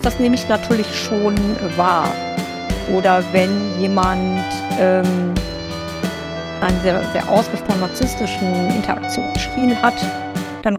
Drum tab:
SD |o-ooo---o-ooo-o-|o-ooo---o-ooo-o-|o-ooo---o-ooo-o-|o-ooo---o-ooo-o-|
BD |o-------o-------|o-------o-------|o-------o-------|o-------o-------|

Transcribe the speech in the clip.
das nehme ich natürlich schon wahr. Oder wenn jemand ähm, einen sehr, sehr ausgesprochen narzisstischen Interaktionsstil hat, dann